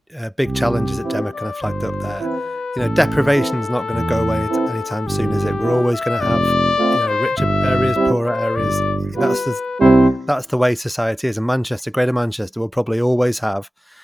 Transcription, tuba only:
0.45 C2
1.62 G1
2.78 A1
3.92 E2
5.07 G1
6.21 F1
7.37 G1
8.56 G1
9.81 C2

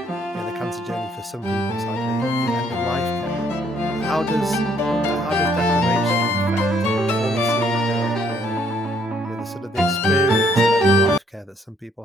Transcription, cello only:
0.08 F4
1.43 G2
1.69 A2
1.96 A#2
2.21 C3
2.47 A#2
2.74 F2
3.25 D2
4.28 C#2
4.79 D2
5.30 F2
5.82 A#2
6.33 G2
6.84 A2
7.35 A#2
8.42 A2
9.78 F2
10.04 G2
10.30 A2
10.56 A#2
10.81 G2
11.08 D2

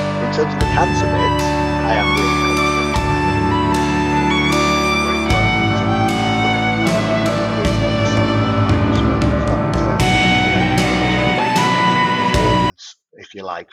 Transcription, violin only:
Already playing: D5
0.61 A5
1.19 B5
1.40 A5
1.97 C#6
2.16 D6
2.94 A5
3.51 B5
3.72 A5
4.30 C#6
4.51 D6
5.29 F#5
5.88 G5
6.08 F#5
6.85 E5
7.25 D5
10.00 F#5
10.60 G5
10.80 F#5
11.38 A5
11.58 B5
12.36 B5

